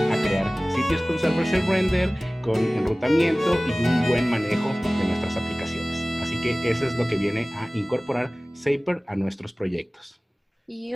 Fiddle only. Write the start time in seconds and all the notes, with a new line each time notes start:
0.10 E5
0.25 D#5
0.42 F#4
0.56 A4
0.74 C#5
0.89 B4
1.41 D#5
1.55 E5
3.04 A#4
3.19 B4
3.37 C#5
3.53 B4
3.69 D#5
3.85 F#5
4.03 D#5
4.18 E5
4.84 E5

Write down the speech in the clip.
a crear sitios con server-side render, con enrutamiento y un buen manejo de nuestras aplicaciones. Así que eso es lo que viene a incorporar Zaper a nuestros proyectos. Y